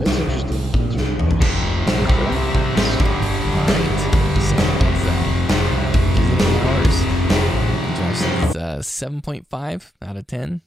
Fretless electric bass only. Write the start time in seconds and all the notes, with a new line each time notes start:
0.06 C2
0.27 C2
0.51 C2
0.74 A#2
0.95 C2
1.19 E2
1.42 F1
1.63 F1
1.87 A#1
2.09 C2
2.31 C2
2.55 C3
2.77 A1
3.00 G1
3.22 G1
3.45 G1
3.68 G1
3.90 G1
4.13 G1
4.36 G1
4.59 E1
4.80 F1
5.03 F1
5.26 F1
5.49 F1
5.71 C2
5.95 F1
6.17 F2
6.39 F1
6.62 F1
6.85 F1
7.07 F1
7.30 F1
7.53 A1